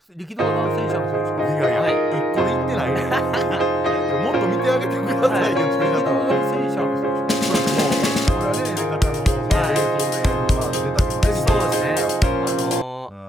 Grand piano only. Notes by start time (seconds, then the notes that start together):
0.39 G#2 D#3 D#4 F4 G#4 C5
0.63 D#4 F4 G#4 A#4
0.88 D#4 F4 G#4 C5
1.13 D#4 F4 G#4 C5
1.38 D#4 F4 G#4 D#5
1.62 D#4 F4 G#4 D#5
1.87 D#4 F4 G#4 A#4
2.11 D#4 F4 G#4 A#4
2.36 F2 C3 D#4 F4 G#4 C5
2.61 D#4 G#4 C5
2.85 D#4 F4 G#4 C5
3.10 D#4 F4 G#4 C5
3.35 D#4 F4 G#4 C5
3.59 D#4 F4 G#4 C5
3.84 D#4 F4 G#4 D#5
4.09 D#4 F4 G#4 C5
4.33 A#2 F3 C#4 F4 A#4 C5
4.58 C#4 F4 A#4 C#5
4.81 C#4 F4 A#4 C5
5.06 C#4 F4 A#4 C5
5.31 C#4 F4 A#4 C5
5.55 C#4 F4 A#4 C#5
5.80 C#4 F4 A#4 C5
6.05 C#4 F4 A#4 D#5
6.29 C#3 G#3 C#4 F4 G#4 C5
6.54 C#4 F4 G#4 C5
6.78 C#4 F4 G#4 C5
7.03 C#4 F4 G#4 C5
7.28 C#4 F4 G#4 C5
7.52 C#4 F4 G#4 C5
7.77 C#4 F4 G#4 C5
8.02 C#4 F4 G#4 C#5
8.27 G#2 D#3 D#4 F4 G#4 C5
8.51 D#4 F4 G#4 C5
8.76 D#4 F4 G#4 A#4
9.00 D#4 F4 G#4 A#4
9.25 D#4 F4 G#4 C5
9.50 D#4 F4 G#4 D#5
9.75 D#4 F4 G#4 C5
9.99 D#4 F4 G#4 C5
10.24 F2 C3 D#4 F4 G#4 C5
10.48 D#4 F4 G#4 A#4
10.73 D#4 F4 G#4 C5
10.97 D#4 F4 G#4 C5
11.22 D#4 F4 G#4 D#5
11.47 D#4 F4 G#4 C5
11.71 D#4 F4 G#4 C5 G#5
11.97 D#4 F4 G#4 C5 F5
12.22 A#2 F3 C#4 F4 A#4 C5
12.47 C#4 F4 A#4 C5
12.71 C#4 F4 A#4 C5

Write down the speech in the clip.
力道山戦車の人でしょ？いやいや、はい。一個で言ってないねはい。じゃもっと見てあげてくださいよ、チビシャ力道山戦車の人でしょ？そうですいえいもうえそれはねエレカタのそのはい。映像で、んまあ出たけどね林道そうですね。さん戦車は。あのうん。